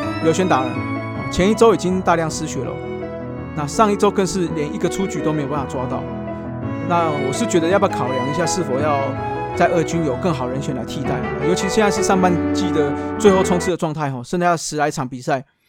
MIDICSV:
0, 0, Header, 1, 4, 480
1, 0, Start_track
1, 0, Key_signature, 4, "major"
1, 0, Tempo, 373367
1, 35, Time_signature, 3, 2, 24, 8
1, 3396, Tempo, 362100
1, 12036, Tempo, 378310
1, 14436, Tempo, 366524
1, 17897, End_track
2, 0, Start_track
2, 0, Title_t, "Violin"
2, 0, Program_c, 0, 40
2, 32, Note_on_c, 0, 88, 115
2, 485, Note_off_c, 0, 88, 0
2, 493, Note_on_c, 0, 87, 101
2, 961, Note_on_c, 0, 85, 98
2, 981, Note_off_c, 0, 87, 0
2, 1452, Note_off_c, 0, 85, 0
2, 1460, Note_on_c, 0, 85, 101
2, 1949, Note_on_c, 0, 83, 73
2, 1969, Note_off_c, 0, 85, 0
2, 2684, Note_off_c, 0, 83, 0
2, 2933, Note_on_c, 0, 71, 61
2, 3401, Note_on_c, 0, 78, 68
2, 3421, Note_off_c, 0, 71, 0
2, 3895, Note_on_c, 0, 76, 54
2, 3914, Note_off_c, 0, 78, 0
2, 4248, Note_off_c, 0, 76, 0
2, 4264, Note_on_c, 0, 73, 62
2, 5553, Note_off_c, 0, 73, 0
2, 5818, Note_on_c, 0, 71, 72
2, 6257, Note_off_c, 0, 71, 0
2, 6292, Note_on_c, 0, 78, 75
2, 6756, Note_off_c, 0, 78, 0
2, 6767, Note_on_c, 0, 75, 80
2, 7115, Note_off_c, 0, 75, 0
2, 7124, Note_on_c, 0, 71, 80
2, 8407, Note_off_c, 0, 71, 0
2, 8682, Note_on_c, 0, 73, 91
2, 9150, Note_on_c, 0, 78, 109
2, 9170, Note_off_c, 0, 73, 0
2, 9629, Note_on_c, 0, 76, 89
2, 9649, Note_off_c, 0, 78, 0
2, 9986, Note_off_c, 0, 76, 0
2, 10009, Note_on_c, 0, 73, 78
2, 10052, Note_off_c, 0, 73, 0
2, 10110, Note_on_c, 0, 76, 106
2, 10205, Note_off_c, 0, 76, 0
2, 10363, Note_on_c, 0, 80, 116
2, 10456, Note_off_c, 0, 80, 0
2, 10598, Note_on_c, 0, 83, 104
2, 11063, Note_off_c, 0, 83, 0
2, 11071, Note_on_c, 0, 80, 100
2, 11177, Note_off_c, 0, 80, 0
2, 11457, Note_on_c, 0, 76, 81
2, 11550, Note_off_c, 0, 76, 0
2, 11558, Note_on_c, 0, 73, 102
2, 12026, Note_off_c, 0, 73, 0
2, 12034, Note_on_c, 0, 80, 90
2, 12520, Note_on_c, 0, 78, 85
2, 12539, Note_off_c, 0, 80, 0
2, 12996, Note_on_c, 0, 76, 84
2, 13015, Note_off_c, 0, 78, 0
2, 13960, Note_off_c, 0, 76, 0
2, 14441, Note_on_c, 0, 66, 97
2, 14537, Note_off_c, 0, 66, 0
2, 14692, Note_on_c, 0, 67, 92
2, 14786, Note_off_c, 0, 67, 0
2, 14932, Note_on_c, 0, 69, 95
2, 15026, Note_off_c, 0, 69, 0
2, 15176, Note_on_c, 0, 71, 100
2, 15270, Note_off_c, 0, 71, 0
2, 15428, Note_on_c, 0, 69, 89
2, 15650, Note_on_c, 0, 66, 92
2, 15669, Note_off_c, 0, 69, 0
2, 15877, Note_off_c, 0, 66, 0
2, 15885, Note_on_c, 0, 62, 85
2, 17058, Note_off_c, 0, 62, 0
2, 17331, Note_on_c, 0, 76, 87
2, 17897, Note_off_c, 0, 76, 0
2, 17897, End_track
3, 0, Start_track
3, 0, Title_t, "Cello"
3, 0, Program_c, 1, 42
3, 30, Note_on_c, 1, 64, 94
3, 497, Note_off_c, 1, 64, 0
3, 504, Note_on_c, 1, 63, 94
3, 964, Note_off_c, 1, 63, 0
3, 972, Note_on_c, 1, 61, 84
3, 1447, Note_off_c, 1, 61, 0
3, 1459, Note_on_c, 1, 61, 79
3, 1940, Note_on_c, 1, 59, 65
3, 1960, Note_off_c, 1, 61, 0
3, 2679, Note_off_c, 1, 59, 0
3, 2920, Note_on_c, 1, 59, 55
3, 3360, Note_off_c, 1, 59, 0
3, 3379, Note_on_c, 1, 66, 65
3, 3884, Note_on_c, 1, 64, 53
3, 3904, Note_off_c, 1, 66, 0
3, 4243, Note_on_c, 1, 61, 54
3, 4263, Note_off_c, 1, 64, 0
3, 5569, Note_off_c, 1, 61, 0
3, 5821, Note_on_c, 1, 59, 68
3, 6285, Note_on_c, 1, 66, 80
3, 6304, Note_off_c, 1, 59, 0
3, 6774, Note_on_c, 1, 63, 81
3, 6794, Note_off_c, 1, 66, 0
3, 7130, Note_on_c, 1, 59, 70
3, 7150, Note_off_c, 1, 63, 0
3, 8436, Note_off_c, 1, 59, 0
3, 8669, Note_on_c, 1, 61, 81
3, 9137, Note_on_c, 1, 66, 96
3, 9157, Note_off_c, 1, 61, 0
3, 9624, Note_on_c, 1, 64, 78
3, 9643, Note_off_c, 1, 66, 0
3, 9974, Note_on_c, 1, 61, 71
3, 9993, Note_off_c, 1, 64, 0
3, 10099, Note_off_c, 1, 61, 0
3, 10109, Note_on_c, 1, 64, 87
3, 10204, Note_off_c, 1, 64, 0
3, 10358, Note_on_c, 1, 68, 78
3, 10583, Note_on_c, 1, 71, 91
3, 10603, Note_off_c, 1, 68, 0
3, 11063, Note_on_c, 1, 68, 81
3, 11083, Note_off_c, 1, 71, 0
3, 11396, Note_off_c, 1, 68, 0
3, 11404, Note_on_c, 1, 64, 81
3, 11548, Note_on_c, 1, 61, 79
3, 11568, Note_off_c, 1, 64, 0
3, 12031, Note_on_c, 1, 68, 89
3, 12050, Note_off_c, 1, 61, 0
3, 12487, Note_off_c, 1, 68, 0
3, 12494, Note_on_c, 1, 66, 86
3, 12967, Note_off_c, 1, 66, 0
3, 12974, Note_on_c, 1, 64, 67
3, 13930, Note_off_c, 1, 64, 0
3, 14425, Note_on_c, 1, 66, 94
3, 14524, Note_off_c, 1, 66, 0
3, 14670, Note_on_c, 1, 67, 93
3, 14768, Note_off_c, 1, 67, 0
3, 14904, Note_on_c, 1, 69, 109
3, 15004, Note_off_c, 1, 69, 0
3, 15158, Note_on_c, 1, 71, 89
3, 15391, Note_off_c, 1, 71, 0
3, 15399, Note_on_c, 1, 69, 112
3, 15496, Note_off_c, 1, 69, 0
3, 15635, Note_on_c, 1, 66, 106
3, 15733, Note_off_c, 1, 66, 0
3, 15856, Note_on_c, 1, 62, 99
3, 17044, Note_off_c, 1, 62, 0
3, 17306, Note_on_c, 1, 67, 114
3, 17549, Note_on_c, 1, 69, 99
3, 17569, Note_off_c, 1, 67, 0
3, 17765, Note_off_c, 1, 69, 0
3, 17773, Note_on_c, 1, 71, 103
3, 17872, Note_off_c, 1, 71, 0
3, 17897, End_track
4, 0, Start_track
4, 0, Title_t, "Grand piano"
4, 0, Program_c, 2, 0
4, 0, Control_c, 2, 64, 127
4, 31, Note_on_c, 2, 44, 84
4, 61, Control_c, 2, 64, 0
4, 238, Control_c, 2, 64, 127
4, 270, Note_on_c, 2, 59, 67
4, 501, Note_on_c, 2, 71, 65
4, 642, Note_off_c, 2, 59, 0
4, 733, Note_on_c, 2, 64, 64
4, 877, Note_off_c, 2, 71, 0
4, 941, Note_off_c, 2, 44, 0
4, 971, Note_off_c, 2, 64, 0
4, 984, Note_on_c, 2, 45, 69
4, 997, Control_c, 2, 64, 0
4, 1197, Control_c, 2, 64, 127
4, 1229, Note_on_c, 2, 64, 48
4, 1237, Note_on_c, 2, 76, 56
4, 1441, Note_off_c, 2, 64, 0
4, 1445, Note_off_c, 2, 76, 0
4, 1448, Note_off_c, 2, 45, 0
4, 1474, Note_on_c, 2, 35, 63
4, 1482, Control_c, 2, 64, 0
4, 1695, Control_c, 2, 64, 127
4, 1721, Note_on_c, 2, 56, 47
4, 1968, Note_on_c, 2, 76, 53
4, 2105, Note_off_c, 2, 56, 0
4, 2206, Note_on_c, 2, 68, 48
4, 2351, Note_off_c, 2, 76, 0
4, 2418, Note_off_c, 2, 35, 0
4, 2445, Note_off_c, 2, 68, 0
4, 2456, Note_on_c, 2, 35, 60
4, 2465, Control_c, 2, 64, 0
4, 2645, Control_c, 2, 64, 127
4, 2694, Note_on_c, 2, 66, 46
4, 2706, Note_on_c, 2, 75, 52
4, 2906, Note_off_c, 2, 66, 0
4, 2913, Note_off_c, 2, 75, 0
4, 2919, Note_off_c, 2, 35, 0
4, 2947, Note_on_c, 2, 40, 47
4, 2952, Control_c, 2, 64, 0
4, 3172, Control_c, 2, 64, 127
4, 3177, Note_on_c, 2, 47, 34
4, 3400, Note_on_c, 2, 64, 35
4, 3406, Note_on_c, 2, 71, 38
4, 3548, Note_off_c, 2, 47, 0
4, 3614, Note_off_c, 2, 64, 0
4, 3618, Note_off_c, 2, 71, 0
4, 3647, Note_on_c, 2, 56, 38
4, 3876, Note_on_c, 2, 64, 38
4, 3879, Note_on_c, 2, 71, 38
4, 4027, Note_off_c, 2, 56, 0
4, 4093, Note_off_c, 2, 64, 0
4, 4096, Note_off_c, 2, 71, 0
4, 4135, Note_on_c, 2, 47, 38
4, 4329, Note_off_c, 2, 40, 0
4, 4363, Note_on_c, 2, 40, 49
4, 4369, Note_off_c, 2, 47, 0
4, 4389, Control_c, 2, 64, 0
4, 4599, Control_c, 2, 64, 127
4, 4609, Note_on_c, 2, 52, 37
4, 4845, Note_on_c, 2, 61, 37
4, 4847, Note_on_c, 2, 69, 41
4, 4992, Note_off_c, 2, 52, 0
4, 5062, Note_off_c, 2, 61, 0
4, 5063, Note_off_c, 2, 69, 0
4, 5092, Note_on_c, 2, 54, 37
4, 5331, Note_on_c, 2, 61, 41
4, 5338, Note_on_c, 2, 69, 43
4, 5475, Note_off_c, 2, 54, 0
4, 5546, Note_off_c, 2, 61, 0
4, 5550, Note_off_c, 2, 69, 0
4, 5562, Note_on_c, 2, 52, 42
4, 5765, Note_off_c, 2, 40, 0
4, 5805, Note_off_c, 2, 52, 0
4, 5812, Note_on_c, 2, 39, 59
4, 5831, Control_c, 2, 64, 0
4, 6036, Control_c, 2, 64, 127
4, 6058, Note_on_c, 2, 51, 41
4, 6295, Note_on_c, 2, 66, 42
4, 6300, Note_on_c, 2, 71, 46
4, 6434, Note_off_c, 2, 51, 0
4, 6505, Note_off_c, 2, 66, 0
4, 6508, Note_off_c, 2, 71, 0
4, 6529, Note_on_c, 2, 57, 43
4, 6769, Note_on_c, 2, 66, 47
4, 6773, Note_on_c, 2, 71, 53
4, 6908, Note_off_c, 2, 57, 0
4, 6981, Note_off_c, 2, 66, 0
4, 6983, Note_off_c, 2, 71, 0
4, 7007, Note_on_c, 2, 51, 50
4, 7198, Note_off_c, 2, 39, 0
4, 7242, Note_off_c, 2, 51, 0
4, 7248, Note_on_c, 2, 40, 65
4, 7266, Control_c, 2, 64, 0
4, 7486, Note_on_c, 2, 47, 47
4, 7491, Control_c, 2, 64, 127
4, 7718, Note_on_c, 2, 64, 49
4, 7720, Note_on_c, 2, 76, 49
4, 7863, Note_off_c, 2, 47, 0
4, 7932, Note_off_c, 2, 64, 0
4, 7933, Note_off_c, 2, 76, 0
4, 7947, Note_on_c, 2, 56, 52
4, 8207, Note_on_c, 2, 64, 49
4, 8210, Note_on_c, 2, 76, 58
4, 8332, Note_off_c, 2, 56, 0
4, 8415, Note_off_c, 2, 64, 0
4, 8417, Note_off_c, 2, 76, 0
4, 8437, Note_on_c, 2, 47, 56
4, 8631, Note_off_c, 2, 40, 0
4, 8672, Note_off_c, 2, 47, 0
4, 8679, Note_on_c, 2, 45, 67
4, 8693, Control_c, 2, 64, 0
4, 8919, Note_on_c, 2, 52, 61
4, 8931, Control_c, 2, 64, 127
4, 9165, Note_on_c, 2, 64, 59
4, 9169, Note_on_c, 2, 76, 57
4, 9294, Note_off_c, 2, 52, 0
4, 9371, Note_off_c, 2, 64, 0
4, 9373, Note_off_c, 2, 76, 0
4, 9393, Note_on_c, 2, 57, 52
4, 9632, Note_on_c, 2, 64, 57
4, 9638, Note_on_c, 2, 76, 68
4, 9772, Note_off_c, 2, 57, 0
4, 9844, Note_off_c, 2, 64, 0
4, 9847, Note_off_c, 2, 76, 0
4, 9865, Note_on_c, 2, 52, 59
4, 10066, Note_off_c, 2, 45, 0
4, 10105, Note_off_c, 2, 52, 0
4, 10112, Note_on_c, 2, 44, 72
4, 10129, Control_c, 2, 64, 0
4, 10344, Control_c, 2, 64, 127
4, 10350, Note_on_c, 2, 56, 55
4, 10591, Note_on_c, 2, 64, 58
4, 10596, Note_on_c, 2, 76, 58
4, 10734, Note_off_c, 2, 56, 0
4, 10807, Note_off_c, 2, 64, 0
4, 10809, Note_off_c, 2, 76, 0
4, 10829, Note_on_c, 2, 59, 58
4, 11068, Note_on_c, 2, 64, 58
4, 11072, Note_on_c, 2, 76, 63
4, 11216, Note_off_c, 2, 59, 0
4, 11287, Note_off_c, 2, 64, 0
4, 11289, Note_off_c, 2, 76, 0
4, 11308, Note_on_c, 2, 56, 60
4, 11514, Note_off_c, 2, 44, 0
4, 11551, Note_off_c, 2, 56, 0
4, 11554, Note_on_c, 2, 45, 72
4, 11581, Control_c, 2, 64, 0
4, 11784, Control_c, 2, 64, 127
4, 11804, Note_on_c, 2, 64, 51
4, 11810, Note_on_c, 2, 76, 56
4, 12017, Note_off_c, 2, 64, 0
4, 12021, Note_off_c, 2, 76, 0
4, 12023, Note_off_c, 2, 45, 0
4, 12046, Note_on_c, 2, 35, 71
4, 12059, Control_c, 2, 64, 0
4, 12248, Control_c, 2, 64, 127
4, 12283, Note_on_c, 2, 64, 47
4, 12286, Note_on_c, 2, 71, 51
4, 12489, Note_off_c, 2, 64, 0
4, 12491, Note_off_c, 2, 71, 0
4, 12494, Note_off_c, 2, 35, 0
4, 12513, Note_on_c, 2, 35, 68
4, 12531, Control_c, 2, 64, 0
4, 12725, Control_c, 2, 64, 127
4, 12757, Note_on_c, 2, 63, 43
4, 12763, Note_on_c, 2, 71, 51
4, 12971, Note_off_c, 2, 63, 0
4, 12974, Note_off_c, 2, 71, 0
4, 12978, Note_off_c, 2, 35, 0
4, 12994, Note_on_c, 2, 40, 64
4, 13017, Control_c, 2, 64, 0
4, 13217, Control_c, 2, 64, 127
4, 13235, Note_on_c, 2, 47, 50
4, 13483, Note_on_c, 2, 64, 41
4, 13488, Note_on_c, 2, 71, 49
4, 13621, Note_off_c, 2, 47, 0
4, 13696, Note_off_c, 2, 64, 0
4, 13699, Note_off_c, 2, 71, 0
4, 13732, Note_on_c, 2, 56, 40
4, 13974, Note_on_c, 2, 64, 44
4, 13976, Note_on_c, 2, 71, 51
4, 14109, Note_off_c, 2, 56, 0
4, 14183, Note_off_c, 2, 64, 0
4, 14184, Note_off_c, 2, 71, 0
4, 14216, Note_on_c, 2, 47, 47
4, 14395, Note_off_c, 2, 40, 0
4, 14445, Note_off_c, 2, 47, 0
4, 14450, Note_on_c, 2, 38, 84
4, 14462, Control_c, 2, 64, 0
4, 14580, Note_on_c, 2, 57, 59
4, 14652, Control_c, 2, 64, 127
4, 14707, Note_on_c, 2, 66, 63
4, 14763, Note_off_c, 2, 57, 0
4, 14828, Note_on_c, 2, 74, 54
4, 14887, Note_off_c, 2, 66, 0
4, 14947, Note_on_c, 2, 69, 69
4, 15008, Note_off_c, 2, 74, 0
4, 15070, Note_on_c, 2, 78, 64
4, 15127, Note_off_c, 2, 69, 0
4, 15179, Note_on_c, 2, 86, 67
4, 15249, Note_off_c, 2, 78, 0
4, 15302, Note_on_c, 2, 78, 65
4, 15364, Note_off_c, 2, 86, 0
4, 15416, Note_on_c, 2, 69, 67
4, 15485, Note_off_c, 2, 78, 0
4, 15535, Note_on_c, 2, 74, 66
4, 15602, Note_off_c, 2, 69, 0
4, 15648, Note_on_c, 2, 66, 62
4, 15721, Note_off_c, 2, 74, 0
4, 15774, Note_on_c, 2, 57, 62
4, 15838, Note_off_c, 2, 66, 0
4, 15848, Note_off_c, 2, 38, 0
4, 15889, Note_off_c, 2, 57, 0
4, 15896, Note_on_c, 2, 42, 82
4, 15908, Control_c, 2, 64, 0
4, 16020, Note_on_c, 2, 57, 52
4, 16141, Note_on_c, 2, 66, 66
4, 16155, Control_c, 2, 64, 127
4, 16204, Note_off_c, 2, 57, 0
4, 16258, Note_on_c, 2, 74, 50
4, 16325, Note_off_c, 2, 66, 0
4, 16374, Note_on_c, 2, 69, 61
4, 16444, Note_off_c, 2, 74, 0
4, 16500, Note_on_c, 2, 78, 71
4, 16561, Note_off_c, 2, 69, 0
4, 16623, Note_on_c, 2, 86, 72
4, 16684, Note_off_c, 2, 78, 0
4, 16735, Note_on_c, 2, 78, 68
4, 16805, Note_off_c, 2, 86, 0
4, 16844, Note_on_c, 2, 69, 67
4, 16920, Note_off_c, 2, 78, 0
4, 16964, Note_on_c, 2, 74, 59
4, 17035, Note_off_c, 2, 69, 0
4, 17085, Note_on_c, 2, 66, 66
4, 17154, Note_off_c, 2, 74, 0
4, 17204, Note_on_c, 2, 57, 64
4, 17274, Note_off_c, 2, 66, 0
4, 17283, Note_off_c, 2, 42, 0
4, 17312, Note_on_c, 2, 40, 82
4, 17322, Note_off_c, 2, 57, 0
4, 17345, Control_c, 2, 64, 0
4, 17430, Note_on_c, 2, 59, 58
4, 17559, Note_on_c, 2, 67, 61
4, 17595, Control_c, 2, 64, 127
4, 17625, Note_off_c, 2, 59, 0
4, 17677, Note_on_c, 2, 76, 55
4, 17749, Note_off_c, 2, 67, 0
4, 17797, Note_on_c, 2, 71, 63
4, 17867, Note_off_c, 2, 76, 0
4, 17897, Note_off_c, 2, 40, 0
4, 17897, Note_off_c, 2, 71, 0
4, 17897, End_track
0, 0, End_of_file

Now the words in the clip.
刘轩达了。哦，前一周已经大量失血了，那上一周更是连一个出局都没有办法抓到。那我是觉得要不要考量一下，是否要？在二军有更好人选来替代了，尤其现在是上半季的最后冲刺的状态哈，剩下十来场比赛，